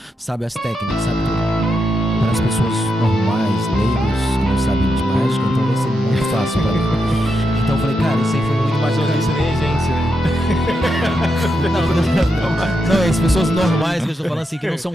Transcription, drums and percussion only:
12.22 kick loud
12.22 closed hi-hat medium
12.41 snare soft
12.58 closed hi-hat medium
12.58 tambourine medium
12.93 snare loud
12.93 closed hi-hat medium
12.93 tambourine medium
13.28 kick medium
13.28 closed hi-hat medium
13.28 tambourine medium
13.64 closed hi-hat medium
13.64 tambourine medium

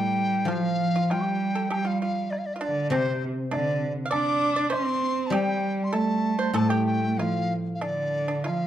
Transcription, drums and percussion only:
0.48 high woodblock soft
1.10 high woodblock soft
1.10 low woodblock soft
1.72 high woodblock medium
2.33 low woodblock soft
2.93 high woodblock medium
3.53 high woodblock soft
3.53 low woodblock soft
4.12 high woodblock medium
4.72 low woodblock soft
5.33 high woodblock medium
5.94 high woodblock soft
5.94 low woodblock soft
6.56 high woodblock medium
7.20 low woodblock soft
7.81 high woodblock soft
8.46 high woodblock soft
8.46 low woodblock soft

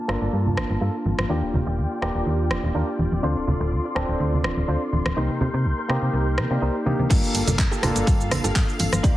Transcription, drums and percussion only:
0.09 cross-stick medium
0.34 tambourine soft
0.46 tambourine soft
0.46 low conga medium
0.57 cross-stick medium
0.57 tambourine medium
0.57 high conga medium
0.70 tambourine soft
1.06 tambourine medium
1.06 high conga medium
1.19 cross-stick medium
1.19 tambourine soft
1.19 high conga medium
1.29 tambourine soft
1.54 tambourine medium
1.54 low conga medium
1.67 tambourine soft
1.78 tambourine medium
1.92 tambourine soft
2.02 cross-stick medium
2.27 tambourine medium
2.40 tambourine soft
2.51 cross-stick medium
2.51 tambourine medium
2.51 high conga medium
2.64 tambourine soft
2.75 tambourine soft
2.99 tambourine medium
2.99 high conga medium
3.12 tambourine soft
3.12 high conga medium
3.23 tambourine soft
3.36 tambourine soft
3.48 tambourine medium
3.48 low conga medium
3.61 tambourine soft
3.72 tambourine medium
3.85 tambourine soft
3.96 cross-stick medium
4.09 tambourine soft
4.21 tambourine medium
4.33 tambourine soft
4.33 low conga medium
4.44 cross-stick medium
4.44 tambourine medium
4.44 high conga medium
4.57 tambourine soft
4.69 tambourine medium
4.81 tambourine soft
4.93 tambourine loud
4.93 high conga medium
5.06 cross-stick medium
5.06 tambourine soft
5.06 high conga medium
5.41 tambourine medium
5.41 low conga medium
5.54 tambourine soft
5.65 tambourine soft
5.79 tambourine soft
5.90 cross-stick medium
6.02 tambourine soft
6.15 tambourine medium
6.38 cross-stick medium
6.38 tambourine medium
6.38 high conga medium
6.51 tambourine soft
6.61 tambourine soft
6.74 tambourine soft
6.86 tambourine medium
6.86 high conga medium
6.99 tambourine soft
6.99 high conga medium
7.10 kick loud
7.10 closed hi-hat medium
7.10 crash loud
7.10 tambourine medium
7.10 shaker medium
7.24 tambourine soft
7.24 shaker soft
7.35 open hi-hat loud
7.35 tambourine medium
7.47 closed hi-hat medium
7.47 tambourine soft
7.47 low conga medium
7.47 shaker medium
7.59 kick loud
7.59 clap loud
7.59 closed hi-hat medium
7.59 shaker medium
7.71 tambourine soft
7.71 shaker soft
7.83 cross-stick medium
7.83 open hi-hat loud
7.83 tambourine medium
7.83 low conga medium
7.96 closed hi-hat medium
7.96 tambourine soft
7.96 shaker medium
8.07 kick loud
8.07 closed hi-hat medium
8.07 tambourine medium
8.07 shaker medium
8.20 tambourine soft
8.20 shaker soft
8.31 cross-stick medium
8.31 open hi-hat loud
8.31 tambourine loud
8.31 high conga medium
8.31 low conga loud
8.44 closed hi-hat soft
8.44 tambourine soft
8.44 shaker medium
8.55 kick loud
8.55 clap loud
8.55 closed hi-hat medium
8.55 tambourine medium
8.55 shaker soft
8.68 tambourine soft
8.68 shaker soft
8.79 open hi-hat loud
8.79 tambourine medium
8.79 high conga medium
8.93 cross-stick medium
8.93 closed hi-hat medium
8.93 tambourine soft
8.93 high conga medium
8.93 shaker medium
9.04 kick loud
9.04 closed hi-hat medium
9.04 tambourine soft
9.04 shaker medium

